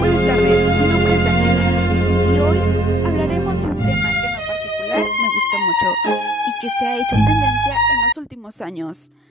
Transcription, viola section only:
0, 0, Header, 1, 2, 480
1, 0, Start_track
1, 0, Key_signature, -4, "minor"
1, 0, Tempo, 1263158
1, 7, Time_signature, 3, 2, 24, 8
1, 1446, Key_signature, -4, "major"
1, 1447, Tempo, 1129944
1, 2407, Tempo, 1086957
1, 3316, End_track
2, 0, Start_track
2, 0, Title_t, "Viola section"
2, 0, Program_c, 0, 48
2, 12, Note_on_c, 0, 56, 28
2, 12, Note_on_c, 0, 68, 30
2, 439, Note_off_c, 0, 56, 0
2, 448, Note_off_c, 0, 68, 0
2, 495, Note_on_c, 0, 58, 41
2, 717, Note_off_c, 0, 58, 0
2, 736, Note_on_c, 0, 56, 32
2, 1210, Note_on_c, 0, 55, 27
2, 1214, Note_off_c, 0, 56, 0
2, 1445, Note_off_c, 0, 55, 0
2, 1937, Note_on_c, 0, 63, 36
2, 1938, Note_on_c, 0, 56, 38
2, 2297, Note_off_c, 0, 63, 0
2, 2298, Note_off_c, 0, 56, 0
2, 2410, Note_on_c, 0, 56, 35
2, 2411, Note_on_c, 0, 63, 35
2, 2771, Note_off_c, 0, 56, 0
2, 2771, Note_off_c, 0, 63, 0
2, 3316, End_track
0, 0, End_of_file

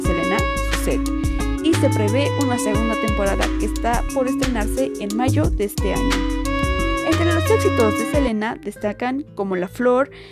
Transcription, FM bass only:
0, 0, Header, 1, 2, 480
1, 0, Start_track
1, 0, Tempo, 674157
1, 34, Time_signature, 4, 2, 24, 8
1, 5897, End_track
2, 0, Start_track
2, 0, Title_t, "FM bass"
2, 0, Program_c, 0, 39
2, 35, Note_on_c, 0, 32, 104
2, 140, Note_off_c, 0, 32, 0
2, 398, Note_on_c, 0, 32, 83
2, 846, Note_off_c, 0, 32, 0
2, 879, Note_on_c, 0, 27, 78
2, 975, Note_off_c, 0, 27, 0
2, 993, Note_on_c, 0, 32, 100
2, 1099, Note_off_c, 0, 32, 0
2, 1233, Note_on_c, 0, 44, 92
2, 1806, Note_off_c, 0, 44, 0
2, 2318, Note_on_c, 0, 32, 80
2, 2766, Note_off_c, 0, 32, 0
2, 2799, Note_on_c, 0, 27, 78
2, 2895, Note_off_c, 0, 27, 0
2, 3154, Note_on_c, 0, 30, 89
2, 3278, Note_on_c, 0, 32, 94
2, 3289, Note_off_c, 0, 30, 0
2, 3374, Note_off_c, 0, 32, 0
2, 3757, Note_on_c, 0, 44, 87
2, 3854, Note_off_c, 0, 44, 0
2, 3874, Note_on_c, 0, 30, 100
2, 3979, Note_off_c, 0, 30, 0
2, 4238, Note_on_c, 0, 30, 83
2, 4686, Note_off_c, 0, 30, 0
2, 4720, Note_on_c, 0, 37, 80
2, 4815, Note_off_c, 0, 37, 0
2, 4831, Note_on_c, 0, 30, 105
2, 4938, Note_off_c, 0, 30, 0
2, 5072, Note_on_c, 0, 42, 97
2, 5646, Note_off_c, 0, 42, 0
2, 5897, End_track
0, 0, End_of_file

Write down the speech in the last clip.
Selena, Suzette, y se prevé una segunda temporada que está por estrenarse en mayo de este año. Entre los éxitos de Selena destacan como La Flor,